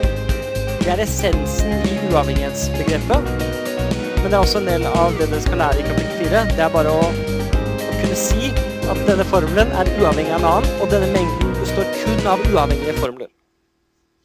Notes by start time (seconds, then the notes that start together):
Already playing: G#3 C4 D#4 G4 G#4 G5
0.03 G#1 D#3 G#3 C4 G4 C5, kick, closed hi-hat
0.16 muted clean electric guitar stroke, closed hi-hat
0.28 D#3 G#3 C4 G4, kick, closed hi-hat
0.42 muted clean electric guitar stroke, closed hi-hat
0.55 G#1, muted clean electric guitar stroke, closed hi-hat
0.67 D#3 G#3 C4 G4, closed hi-hat
0.80 F1 D#3 G#3 C4 G4, snare
0.94 muted clean electric guitar stroke, closed hi-hat
1.06 C2, muted clean electric guitar stroke, closed hi-hat
1.19 D#3 G#3 C4 G4, closed hi-hat
1.31 C#2 C#3 G#3 C4 C#4 D#4 F4 G#4 C5, kick, closed hi-hat
1.45 muted clean electric guitar stroke, closed hi-hat
1.58 D#5, muted clean electric guitar stroke, kick, closed hi-hat
1.71 C#2 G#3 C4 F4 G#4, closed hi-hat
1.84 C#5, snare
1.96 G#3 C4 F4 G#4, closed hi-hat
2.09 C#2 G#3 C4 F4 G#4 C#5, closed hi-hat
2.23 muted clean electric guitar stroke, closed hi-hat
2.35 G#3 C4 F4 G#4, kick, closed hi-hat
2.49 muted clean electric guitar stroke, closed hi-hat
2.61 C#2, muted clean electric guitar stroke, closed hi-hat
2.74 G#3 C4 F4 G#4, closed hi-hat
2.87 A#1 G#3 C4 F4 G#4, snare
3.00 muted clean electric guitar stroke, closed hi-hat
3.13 B1 B3 D#4 F#4 A#4, muted clean electric guitar stroke, kick, closed hi-hat
3.26 F#3 A#3 D#4 F#4, closed hi-hat
3.38 F#3 A#3 D#4 F#4 D#5, closed hi-hat
3.52 muted clean electric guitar stroke, closed hi-hat
3.65 C#5, muted clean electric guitar stroke, closed hi-hat
3.77 B1 F#3 A#3 D#4 F#4, closed hi-hat
3.90 B4, muted clean electric guitar stroke, snare
4.03 F#3 A#3 D#4 F#4, closed hi-hat
4.16 B1 F#3 A#3 D#4 F#4 A#4, kick, closed hi-hat
4.29 muted clean electric guitar stroke, closed hi-hat
4.42 F#3 A#3 D#4 F#4, kick, closed hi-hat
4.55 muted clean electric guitar stroke, closed hi-hat
4.68 B1 A#4, muted clean electric guitar stroke, closed hi-hat
4.81 F#3 A#3 D#4 F#4, closed hi-hat
4.94 B1 F#3 A#3 D#4 F#4, snare
5.07 muted clean electric guitar stroke, closed hi-hat
5.20 G#1, muted clean electric guitar stroke, closed hi-hat
5.32 F#3 A#3 D#4 F#4, closed hi-hat
5.45 A#1 D#3 G3 A#3 C#4 D#4 G4 A#4 C#5, kick, closed hi-hat
5.59 muted clean electric guitar stroke, closed hi-hat
5.72 D#5, muted clean electric guitar stroke, kick, closed hi-hat
5.84 A#1 D#3 A#3 C#4 G4, closed hi-hat
5.98 snare
6.10 D#3 A#3 C#4 G4, closed hi-hat
6.23 A#1 D#3 A#3 C#4 G4 D#5, closed hi-hat
6.36 muted clean electric guitar stroke, closed hi-hat
6.49 D#3 A#3 C#4 G4 C#5, kick, closed hi-hat
6.62 muted clean electric guitar stroke, closed hi-hat
6.75 A#1, muted clean electric guitar stroke, closed hi-hat
6.88 D#3 A#3 C#4 G4, closed hi-hat
7.01 G1 D#3 A#3 C#4 G4 A#4, snare
7.14 muted clean electric guitar stroke, closed hi-hat
7.27 G1, muted clean electric guitar stroke, closed hi-hat
7.39 D#3 A#3 C#4 G4, closed hi-hat
7.52 G#1 G3 G#3 C4 D#4 G4 G#4 C5 G5, kick, closed hi-hat
7.66 muted clean electric guitar stroke, closed hi-hat
7.78 D#5, muted clean electric guitar stroke, closed hi-hat
7.91 G#1 G3 C4 D#4 G4, closed hi-hat
8.04 C5, snare
8.17 G3 C4 D#4 G4, closed hi-hat
8.30 G#1 G3 C4 D#4 G4 C5, kick, closed hi-hat
8.43 muted clean electric guitar stroke, closed hi-hat
8.56 G3 C4 D#4 G4, kick, closed hi-hat
8.69 muted clean electric guitar stroke, closed hi-hat
8.82 G#1 C4 D#4 G4 A#4, muted clean electric guitar stroke, closed hi-hat
8.95 G3 C4 D#4 G4, closed hi-hat
9.08 F1 G3 C4 D#4 G4, snare
9.21 muted clean electric guitar stroke, closed hi-hat
9.34 C2, muted clean electric guitar stroke, closed hi-hat
9.47 G3 C4 D#4 G4, closed hi-hat
9.59 C#2 C#3 G#3 C4 C#4 D#4 F4 G4 G#4 C#5, kick, closed hi-hat
9.68 G#4
9.73 muted clean electric guitar stroke, closed hi-hat
9.86 D#5, muted clean electric guitar stroke, kick, closed hi-hat
9.98 C#2 G#3 C4 F4 G#4, closed hi-hat
10.12 C5, muted clean electric guitar stroke, snare
10.24 G#3 C4 F4 G#4, closed hi-hat
10.37 C#2 G#3 C4 F4 G#4 C5, closed hi-hat
10.50 muted clean electric guitar stroke, closed hi-hat
10.63 G#3 C4 F4 G#4, kick, closed hi-hat
10.76 muted clean electric guitar stroke, closed hi-hat
10.89 C#2, muted clean electric guitar stroke, closed hi-hat
11.02 G#3 C4 F4 G#4, closed hi-hat
11.15 A#1 B5, snare
11.28 muted clean electric guitar stroke, closed hi-hat
11.40 B1 F#3 B3 C#4 D#4 F#4 A#4, kick, closed hi-hat
11.47 D#4
11.53 F#3 B3 D#4 A#4, closed hi-hat
11.66 F#3 B3 D#4 A#4 D#5, closed hi-hat
11.80 muted clean electric guitar stroke, closed hi-hat
11.92 C#5, muted clean electric guitar stroke, closed hi-hat
12.05 B1 F#3 B3 D#4 A#4, closed hi-hat
12.18 B4, muted clean electric guitar stroke, snare
12.31 F#3 B3 D#4 A#4, closed hi-hat
12.44 B1 F#3 B3 D#4 A#4, kick, closed hi-hat
12.57 muted clean electric guitar stroke, closed hi-hat
12.70 muted clean electric guitar stroke, kick, closed hi-hat
12.82 F#3 B3 D#4 A#4, closed hi-hat
12.95 B1 F#3 B3 D#4 A#4, closed hi-hat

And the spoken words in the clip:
Det er essensen i uavhengighetsbegrepet. Men det er også en del av det dere skal lære i kapittel 4. Det er bare å, å kunne si at denne formelen er uavhengig av en annen, og denne mengden består kun av uavhengige formler.